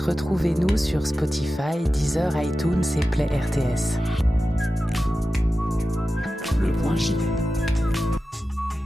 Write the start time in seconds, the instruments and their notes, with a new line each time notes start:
Already playing: fingered electric bass D2, ambient pad D4 E4 B4 C5
0.11 shaker
0.19 ambient pad A4
0.40 fingered electric bass D2
0.56 shaker
0.69 finger snap, kick, shaker
1.12 ambient pad E5, shaker
1.27 shaker
1.62 ambient pad F#5
1.72 shaker
1.85 fingered electric bass D2, kick, shaker
2.31 shaker
2.44 shaker
2.73 fingered electric bass D2
2.89 shaker
3.02 fingered electric bass A1, finger snap, kick, shaker
3.31 fingered electric bass A1
3.47 shaker
3.60 shaker
4.05 shaker
4.18 fingered electric bass A1, ambient pad A3, kick, shaker
4.63 shaker
4.76 ambient pad C5, shaker
4.92 ambient pad E4
4.96 ambient pad B4
5.06 fingered electric bass A1
5.22 shaker
5.35 finger snap, kick, shaker
5.80 shaker
5.93 shaker
6.38 shaker
6.51 fingered electric bass A1, kick, shaker
6.96 shaker
7.10 shaker
7.39 fingered electric bass A1
7.55 shaker
7.68 finger snap, kick, shaker
8.13 shaker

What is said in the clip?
Retrouvez-nous sur Spotify, Deezer, iTunes et Play RTS. Le Point J.